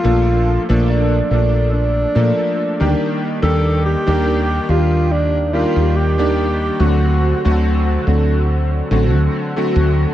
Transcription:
X:1
M:4/4
L:1/16
Q:"Swing 16ths" 1/4=71
K:Eblyd
V:1 name="Alto saxophone"
F2 z2 D4 D6 z2 | A2 G4 F2 D2 F2 G4 | ^F4 z12 |]
V:2 name="Electric grand piano"
[F,A,B,DA]3 [F,A,B,DA]3 [F,A,B,DA]4 [F,A,B,DA]3 [E,G,B,DG]3 | [E,G,B,DG]3 [E,G,B,DG]3 [E,G,B,DG]4 [E,G,B,DG]3 [E,G,B,DG]3 | [D,^F,A,C^F]3 [D,F,A,CF]3 [D,F,A,CF]4 [D,F,A,CF]3 [D,F,A,CF]3 |]
V:3 name="Fretless electric bass" clef=bass
B,,,2 z B,,,2 z B,,,3 z B,, z2 D,, z2 | E,,2 z E,,2 z E,,4 z E,,4 z | D,,2 z D,,2 z D,,3 z A,,, D,, z2 D,, z |]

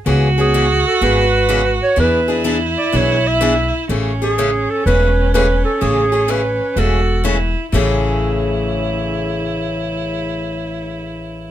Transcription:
X:1
M:4/4
L:1/8
Q:"Swing" 1/4=125
K:A
V:1 name="Clarinet"
z G2 A B3 c | B2 z d c e2 z | z G2 A B2 B A | G2 B2 A2 z2 |
z8 | z8 |]
V:2 name="Violin"
F8 | E8 | C8- | C4 F2 E2 |
E8- | E8 |]
V:3 name="Steel-string acoustic guitar"
[C,E,B,CG] [B,CG] [C,E,B,CG] z [C,E,B,CG] z [C,E,B,CG] z | [E,B,DG] [B,DG] [E,B,DG] z [E,B,DG] z [E,B,DG] z | [C,E,A,CG] [A,CG] [C,E,A,CG] z [C,E,A,CG] z [C,E,A,CG] z | [C,E,A,CG] [A,CG] [C,E,A,CG] z [C,E,A,CG] z [C,E,A,CG] z |
[A,,C,E,A,CG]8- | [A,,C,E,A,CG]8 |]
V:4 name="Upright bass" clef=bass
C,,4 G,,,4 | E,,4 B,,,4 | A,,,4 E,,,4 | A,,,4 E,,,4 |
A,,,8- | A,,,8 |]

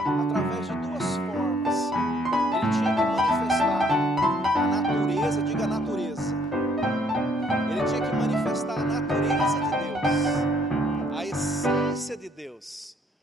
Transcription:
X:1
M:4/4
L:1/16
Q:"Swing" 1/4=186
K:G
V:1 name="Grand piano"
[fa]12 z4 | z4 [da]3 [_ab]4 c' [^gb]2 [e=a]2- | [ea]2 [eg]2 [ea]2 [gb]2 [ea]2 [eg]2 [ea]2 [eg]2 | [fa]3 b [ac']2 [gb]2 [fa]3 g [df]3 a |
[dg]12 z4 | [_EGc]3 _e [ceg]3 a [ceg]3 f [ceg]3 e | [FAd]2 [cdf]4 e2 [FAd]6 z2 | [Gc_e]2 g2 [egb]2 a2 [ceg]2 f2 [ceg]2 [cdf]2- |
[cdf]12- [cdf]2 z2 | [G,,D,B,DGBg]2 z12 z2 |]
V:2 name="Grand piano" clef=bass
[D,F]4 [F,,F,]4 [E,,E,]4 [F,,F,]4 | [G,,B,]4 [B,DG]4 [E,,^G,]4 [B,D^G]4 | [A,,^C]4 [G,CE]4 E,,4 [G,CE]4 | [D,F]4 [F,CE]4 [G,,G,B,D]4 [D,A,CDF]4 |
[G,,,G,,]4 [D,,,D,,]4 [G,B,D]4 [G,,,G,,]4 | [G,,B,]4 [A,,C]4 [B,,D]4 [A,,C]4 | [G,,,G,,]4 [D,,,D,,]4 [F,CD]4 [G,,,G,,]4 | [G,,,G,,]4 [G,,,G,,]4 [G,C]4 [G,,,G,,]4 |
[G,,,G,,]4 [D,,,D,,]4 [A,CD]4 [G,,,G,,]4 | z16 |]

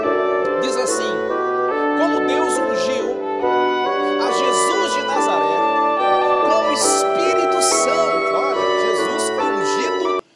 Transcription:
X:1
M:4/4
L:1/16
Q:1/4=71
K:Dmix
V:1 name="Violin"
d2 c2 B4 A4 c2 B A | [K:D] f4 b4 a4 g a2 b | g4 c'4 b4 a b2 d' |]
V:2 name="Oboe"
A4 F2 G2 A6 z2 | [K:D] B2 c2 d2 B2 d8 | e8 d2 F2 A2 z2 |]
V:3 name="Lute"
[A,DA]16 | [K:D] [B,DF]8 [B,DG]8 | [A,CA]8 [A,DA]8 |]
V:4 name="Lute" clef=bass
F,,2 G,,2 A,,2 B,,2 D,2 B,,2 A,,2 G,,2 | [K:D] B,,2 G,,2 F,,2 A,,2 G,,2 A,,2 B,,2 A,,2 | G,,2 F,,2 E,,2 G,,2 F,,2 A,,2 G,,2 F,,2 |]
V:5 name="Bassoon" clef=bass
F,,2 G,,2 A,,2 B,,2 D,2 B,,2 A,,2 G,,2 | [K:D] B,,2 G,,2 F,,2 A,,2 G,,2 A,,2 B,,2 A,,2 | G,,2 F,,2 E,,2 G,,2 F,,2 A,,2 G,,2 F,,2 |]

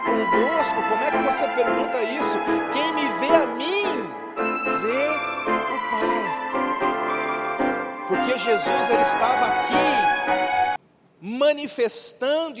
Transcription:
X:1
M:4/4
L:1/16
Q:1/4=112
K:Ephr
V:1 name="Violin section"
b4 a4 g2 f3- f/2 f/2 e2 | ^g4 b4 z8 | e'4 d'4 c'2 b4 a2 | c'4 d'4 z4 f4 |
^g4 ^f4 g4 f4 |]
V:2 name="Bandoneon"
[EFA]2 [EFA]6 [EFA]2 z2 [EFA]2 z2 | [DE^G]2 [DEG]6 [DEG]2 z2 [DEG]2 z2 | [DFc]2 [DFc]6 [DFc]2 z2 [DFc]2 z2 | [FGc]2 [FGc]6 [FGc]2 z2 [FGc]2 z2 |
[^D^FB]2 [DFB]6 [DFB]2 z2 [DFB]2 z2 |]
V:3 name="Nylon-string guitar"
[C,E,A,CF]2 [C,E,A,CF]2 z4 [C,E,A,CF]2 z2 [C,E,A,CF]2 z2 | [B,,D,^G,B,E]2 [B,,D,G,B,E]2 z4 [B,,D,G,B,E]2 z2 [B,,D,G,B,E]2 z2 | [D,A,CF]2 [D,A,CF]2 z4 [D,A,CF]2 z2 [D,A,CF]2 z2 | [C,F,CDG]2 [C,F,CDG]2 z4 [C,F,CDG]2 z2 [C,F,CDG]2 z2 |
[B,,^F,B,^D^F]2 [B,,F,B,DF]2 z4 [B,,F,B,DF]2 z2 [B,,F,B,DF]2 z2 |]
V:4 name="Double bass" clef=bass
F,,2 C,,6 F,,2 z2 C,,2 z2 | E,,2 B,,,6 E,,2 z2 B,,,2 z2 | D,,2 A,,,6 D,,2 z2 A,,,2 z2 | G,,,2 D,,6 G,,,2 z2 D,,2 z2 |
B,,,2 ^F,,,6 B,,,2 z2 F,,,2 z2 |]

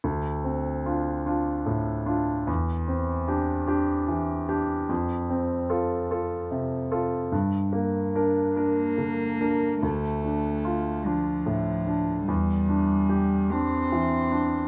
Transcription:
X:1
M:6/8
L:1/8
Q:3/8=49
K:Dm
V:1 name="Grand piano"
D,, C [DF] [DF] A,, [DF] | E,, C [DG] [DG] E, [DG] | F,, C [FA] [FA] C, [FA] | G,, B, [DB] [DB] D, [DB] |
D,, D F D A,, D | E,, D G D E, D |]
V:2 name="Cello"
z6 | z6 | z6 | z3 B,3 |
A,3 F,3 | G,3 C3 |]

